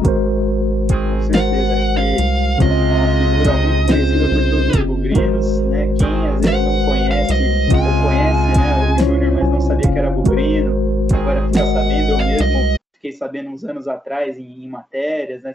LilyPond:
<<
  \new Staff \with { instrumentName = "Lead electric guitar" } { \time 6/8 \key des \major \tempo 4. = 47 r4. ges''8. f''8. | ees''4. c''4 r8 | r4. ges''8. f''16 ees''8 | aes''4. r4. |
r4. ges''8. f''16 ees''8 | }
  \new Staff \with { instrumentName = "Tine electric piano" } { \time 6/8 \key des \major << { r2. | r2. | r2. | r2 aes''8 f''8 |
r2. | } \\ { <aes ges' bes' c''>4 r8 <aes ges' bes' c''>4 r8 | <des c' f' des'' ees''>4 r8 <c' des' f' aes'>4 r8 | <aes ges' bes' c''>4 r8 <aes ges' bes' ces'' c''>4 r8 | <des c' f' ees''>4 r8 <des' fes' f' c'' des''>4 r8 |
<aes ges' bes' ces'' c''>4 r8 <aes ges' bes' ees''>4 r8 | } >> }
  \new Staff \with { instrumentName = "Horn section" } { \clef bass \time 6/8 \key des \major r4 <ees c' aes'>8 r4. | <c aes f'>4 <c aes ees'>8 r4. | r4 <ees c' aes'>8 r4. | <c aes f'>4 <c aes ees'>8 r4. |
r4 <ees c' aes'>8 r4. | }
  \new Staff \with { instrumentName = "Analog synth bass" } { \clef bass \time 6/8 \key des \major aes,,2~ aes,,8 c,8 | des,2 c,8 ges,,8 | aes,,2~ aes,,8 c,8 | des,2 c,8 ges,,8 |
aes,,2~ aes,,8 c,8 | }
  \new DrumStaff \with { instrumentName = "Drums" } \drummode { \time 6/8 <hh bd>4 <hh bd>8 <hh sn>4 hh8 | <hh bd>4 <hh bd>8 <hh sn>4 <hh bd>8 | <hh bd>4 <hh bd>8 <hh sn>4 hh8 | <hh bd>4 <hh bd>8 <hh sn>4 <hh bd>8 |
<hh bd>4 <hh bd>8 <hh sn>4 hh8 | }
>>